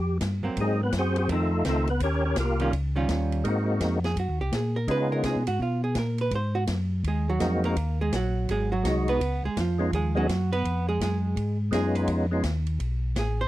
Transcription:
Already playing: tonewheel organ F2 G4
0.21 tonewheel organ G2, kick, snare, hi-hat pedal, ride
0.43 tonewheel organ G2, hollow-body jazz guitar F#3 A#3 C4
0.56 tonewheel organ G#2 G#4, kick, ride
0.61 tonewheel organ G#3 C4 D#4
0.83 tonewheel organ B3 B4
0.92 tonewheel organ F#2, kick, snare, hi-hat pedal, ride
0.98 tonewheel organ C4 F#4 G#4 C5
1.16 tonewheel organ C4 F#4 G#4 C5, ride
1.28 tonewheel organ F2 A4, hollow-body jazz guitar D#3 A3 C4, kick, ride
1.33 tonewheel organ A3 D#4 F4
1.65 tonewheel organ C#2 F4 A4, hollow-body jazz guitar D#3 A3 C4, kick, snare, hi-hat pedal, ride
1.69 tonewheel organ A3 D#4
1.87 tonewheel organ B3 B4, ride
2.00 tonewheel organ D#2 C#4 G4 A#4 C#5, kick, ride
2.25 tonewheel organ C#4 G4 A#4 C#5
2.36 tonewheel organ C2 A#3 A#4, kick, snare, hi-hat pedal, ride
2.40 tonewheel organ F4 G4
2.60 hollow-body jazz guitar D#3 G3 C#4 F4, ride
2.73 tonewheel organ C#2, kick, ride
2.96 hollow-body jazz guitar D#3 G3 C#4 F4
3.09 tonewheel organ D#2, kick, snare, hi-hat pedal, ride
3.32 ride
3.44 tonewheel organ G#2 G#3 A#3 C4 D#4 F#4, kick, ride
3.80 tonewheel organ F2, kick, snare, hi-hat pedal, ride
4.04 hollow-body jazz guitar G#4, snare, ride
4.16 tonewheel organ F#2, hollow-body jazz guitar F#4, kick, ride
4.29 tonewheel organ D#2
4.41 tonewheel organ C2, hollow-body jazz guitar G4
4.52 tonewheel organ A#2, hollow-body jazz guitar G#4, kick, snare, hi-hat pedal, ride
4.76 hollow-body jazz guitar A#4
4.88 tonewheel organ C#3 G#3 B3 C#4 D#4 F4, hollow-body jazz guitar B4, kick, ride
5.12 hollow-body jazz guitar A#4
5.23 tonewheel organ C3, hollow-body jazz guitar G#4, kick, snare, hi-hat pedal, ride
5.36 tonewheel organ B2
5.47 tonewheel organ G#2, hollow-body jazz guitar F#4, ride
5.59 tonewheel organ B2, hollow-body jazz guitar F4, kick
5.84 hollow-body jazz guitar G#4
5.95 tonewheel organ A#2, hollow-body jazz guitar A#4, kick, snare, hi-hat pedal, ride
6.18 hollow-body jazz guitar B4, ride
6.31 tonewheel organ G#2, kick, ride
6.35 hollow-body jazz guitar C5
6.55 hollow-body jazz guitar F#4
6.67 tonewheel organ F#2, kick, snare, hi-hat pedal, ride
7.04 tonewheel organ D#2, hollow-body jazz guitar G#3 G#4, kick, ride
7.29 hollow-body jazz guitar F#3 F#4
7.39 tonewheel organ F2 G#3 A#3 C4 D#4 F#4, kick, snare, hi-hat pedal, ride
7.64 hollow-body jazz guitar A#3 A#4, ride
7.76 tonewheel organ D#2, kick, ride
8.01 hollow-body jazz guitar G#3 G#4
8.12 tonewheel organ A#1, hollow-body jazz guitar F#3 F#4, kick, snare, hi-hat pedal, ride
8.48 tonewheel organ G#1, hollow-body jazz guitar G#3 G#4, kick, ride
8.72 hollow-body jazz guitar F#3 F#4
8.83 tonewheel organ C2 G#3 D#4 F#4, kick, snare, hi-hat pedal, ride
9.08 hollow-body jazz guitar B3 B4, ride
9.21 tonewheel organ C#2, kick, ride
9.43 tonewheel organ C#2, hollow-body jazz guitar G#3 G#4
9.57 tonewheel organ F2, hollow-body jazz guitar F3 F4, kick, snare, hi-hat pedal, ride
9.79 tonewheel organ G#3 B3 C#4 D#4 F4
9.93 tonewheel organ D#2, hollow-body jazz guitar G#3 G#4, kick, ride
10.15 hollow-body jazz guitar F#3 F#4, tonewheel organ G#3 B3 C#4 D#4 G#4
10.28 tonewheel organ F#2, kick, snare, hi-hat pedal, ride
10.53 hollow-body jazz guitar B3 B4, ride
10.64 tonewheel organ F2, kick, ride
10.89 hollow-body jazz guitar G#3 G#4
11.01 tonewheel organ F#2, hollow-body jazz guitar G#3 G#4, kick, snare, hi-hat pedal, ride
11.36 tonewheel organ G#2, kick, ride
11.71 tonewheel organ F#2 G#3 B3 C#4 D#4 F4, hollow-body jazz guitar G#4, kick, snare, hi-hat pedal, ride
11.95 hollow-body jazz guitar B4, ride
12.08 tonewheel organ F2, kick, ride
12.31 tonewheel organ G#3 B3 C#4 D#4 F4
12.43 tonewheel organ D#2, kick, snare, hi-hat pedal, ride
12.67 ride
12.80 tonewheel organ B1, kick, ride
13.16 tonewheel organ A1, hollow-body jazz guitar G#4, kick, snare, hi-hat pedal, ride
13.41 hollow-body jazz guitar C5

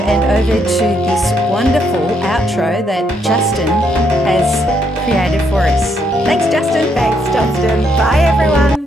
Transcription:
Already playing: grand piano F3 F4 G4
0.07 upright bass C2, trombone E3, vibraphone G5, high bongo, short guiro
0.22 grand piano C3 C4 C5, high bongo, high timbale, long guiro
0.36 grand piano E3 E4 G4, high bongo, high timbale
0.50 upright bass F2, trombone G2, vibraphone C5, high bongo, low bongo, low timbale, short guiro
0.65 grand piano F3 F4 F5, high timbale, short guiro
0.79 trombone C3, vibraphone F5, high bongo, high timbale, long guiro
0.94 grand piano F3 F4 F5
1.08 trombone F3, vibraphone G#5, high bongo, high timbale, low timbale, short guiro
1.22 upright bass G#2, trombone C3, grand piano G#3 G#4 C5, vibraphone F5, high bongo, high timbale, short guiro
1.37 high bongo, high timbale, long guiro
1.51 grand piano G#3 G#4 C5, high bongo
1.66 upright bass F2, high bongo, low bongo, high timbale, low timbale, short guiro
1.80 grand piano F3 F4 F5, high bongo, high timbale, short guiro
1.94 grand piano F3 F4 F5, high bongo, long guiro
2.09 high bongo, high timbale
2.23 grand piano G#3 G#4 C5, high bongo, high timbale, low timbale, short guiro
2.37 upright bass G#2, high bongo, short guiro
2.53 grand piano F3 F4 F5
2.67 grand piano G#3 G#4 C5
2.96 grand piano F3 F4 F5
3.09 upright bass G#2, high bongo, high timbale, long guiro
3.24 trombone D#3, grand piano G#3 G#4 C5, vibraphone G5
3.38 high bongo, high timbale, low timbale, short guiro
3.52 upright bass D#2, grand piano G#3 G#4 C5, high bongo, high timbale, short guiro
3.66 trombone F3, vibraphone G#5, high bongo, high timbale, long guiro
3.81 trombone C3, grand piano G#3 G#4 C5, vibraphone F5, high bongo
3.95 upright bass D2, high bongo, low bongo, high timbale, low timbale, short guiro
4.09 trombone C3, grand piano F3 F4 F5, vibraphone E5, high bongo, high timbale, short guiro
4.25 grand piano F3 F4 F5, high bongo, long guiro
4.38 trombone D3, grand piano A3 A4 C5, vibraphone F5, high bongo, high timbale
4.53 high bongo, high timbale, low timbale, short guiro
4.67 upright bass G1, trombone D3, grand piano B3 B4 D5, vibraphone G5, high bongo, short guiro
4.82 high bongo, high timbale, long guiro
4.96 grand piano B3 B4 D5, high bongo, high timbale
5.10 upright bass C2, high bongo, low bongo, low timbale, short guiro
5.25 grand piano D#3 D#4 D#5, high timbale, short guiro
5.39 high bongo, high timbale, long guiro
5.54 trombone C3, grand piano G3 G4 A#4, vibraphone F5
5.68 high bongo, high timbale, low timbale, short guiro
5.82 upright bass G2, grand piano G3 G4 A#4, high bongo, high timbale, short guiro
5.97 trombone D#3, vibraphone G5, high bongo, high timbale, long guiro
6.12 trombone C3, grand piano G3 G4 A#4, vibraphone F5, high bongo
6.25 upright bass F#2, high bongo, low bongo, high timbale, low timbale, short guiro
6.40 trombone C#3, grand piano E3 E4 E5, vibraphone E5, high bongo, high timbale, short guiro
6.54 grand piano E3 E4 E5, high bongo, long guiro
6.68 trombone C#3, grand piano A3 A4 C#5, vibraphone F#5, high bongo, high timbale
6.82 high bongo, high timbale, low timbale, short guiro
6.96 upright bass B1, trombone D#3, grand piano F#3 F#4 A4, vibraphone G#5, high bongo, short guiro
7.11 high bongo, high timbale, long guiro
7.26 grand piano F#3 F#4 A4, high bongo, high timbale
7.39 upright bass C#2, high bongo, low bongo, low timbale, short guiro
7.54 grand piano F3 F4 F5, high timbale, short guiro
7.69 high bongo, high timbale, long guiro
7.83 trombone D#3, grand piano G#3 G#4 C5, vibraphone G5
7.97 high bongo, high timbale, low timbale, short guiro
8.11 upright bass C#2, grand piano G#3 G#4 C5, high bongo, high timbale, short guiro
8.26 trombone F3, vibraphone G#5, high bongo, high timbale, long guiro
8.41 trombone G3, grand piano G#3 G#4 C5, vibraphone A#5, high bongo
8.54 upright bass C2, high bongo, low bongo, high timbale, low timbale, short guiro
8.69 grand piano D#3 D#4 D#5, trombone F3, vibraphone G#5, high bongo, high timbale, short guiro

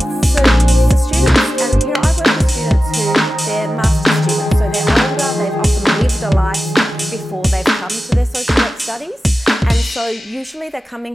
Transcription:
Already playing: analog synth pad G#3 C4 D4 F4, ambient pad D4 C5 G#5
0.00 closed hi-hat
0.23 kick, open hi-hat
0.37 detuned saw bass A#1, finger snap, closed hi-hat
0.45 snare
0.60 closed hi-hat
0.68 open hi-hat
0.91 ambient pad D#3, analog synth pad A#3 D4 D#4 G4, kick, closed hi-hat
1.13 detuned saw bass C2, open hi-hat
1.28 detuned saw bass C2, kick, snare, closed hi-hat
1.36 snare, closed hi-hat
1.43 ambient pad A#5
1.58 open hi-hat
1.73 detuned saw bass G1, closed hi-hat
1.81 closed hi-hat
1.95 finger snap
2.03 kick, open hi-hat
2.18 closed hi-hat
2.26 snare
2.40 kick, closed hi-hat
2.49 open hi-hat
2.71 ambient pad F3, kick
2.94 open hi-hat
2.98 ambient pad G#4
3.15 ambient pad G5, snare
3.39 open hi-hat
3.84 kick, open hi-hat
4.06 snare
4.29 open hi-hat
4.51 kick
4.74 open hi-hat
4.88 kick, snare
4.97 snare
5.19 open hi-hat
5.64 kick, open hi-hat
5.87 snare
6.01 kick
6.09 open hi-hat
6.32 kick
6.54 open hi-hat
6.77 snare
6.99 open hi-hat
7.44 kick, open hi-hat
7.67 snare
7.90 open hi-hat
8.12 kick
8.35 open hi-hat
8.49 kick, snare
8.57 snare
8.80 open hi-hat
9.25 kick, open hi-hat
9.48 snare
9.62 kick
9.70 kick, crash

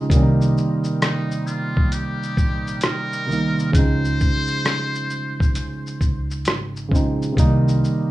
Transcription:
Already playing: tine electric piano C#3 F3 G#3 C4 D#4
0.09 upright bass C2, tine electric piano C3 D#3 G3, accordion C3 D#3 G3 A#3 D#4, kick, closed hi-hat, shaker
0.14 tine electric piano A#3 C#4
0.23 tine electric piano D#4
0.41 shaker
0.58 shaker
0.84 shaker
1.02 muted trumpet D#4, cross-stick, closed hi-hat, shaker
1.31 shaker
1.47 muted trumpet F4, shaker
1.77 kick
1.92 muted trumpet G4, closed hi-hat, shaker
2.23 shaker
2.37 upright bass A#1, kick, shaker
2.67 shaker
2.81 muted trumpet A#4, cross-stick, closed hi-hat, shaker
3.13 shaker
3.26 upright bass C2, tine electric piano C3 D#3 G3
3.31 tine electric piano A#3 D#4, shaker
3.59 shaker
3.72 upright bass C#2, tine electric piano C#3 F3 G#3, muted trumpet C5, kick, closed hi-hat, shaker
3.77 tine electric piano C4 D#4
4.05 shaker
4.20 kick, shaker
4.47 shaker
4.65 cross-stick, closed hi-hat, shaker
4.95 shaker
5.10 shaker
5.40 kick, shaker
5.55 upright bass C#3, closed hi-hat, shaker
5.87 shaker
6.01 upright bass C#2, kick, shaker
6.31 shaker
6.45 upright bass G#1, cross-stick, closed hi-hat, shaker
6.76 shaker
6.89 upright bass A#1, tine electric piano C#3 F3 G#3, kick
6.94 tine electric piano C4 D#4, shaker
7.22 shaker
7.32 tine electric piano C3 D#3 G3
7.37 upright bass C2, accordion C3 D#3 G3 A#3 D#4, tine electric piano A#3 D#4, kick, closed hi-hat, shaker
7.68 shaker
7.84 shaker

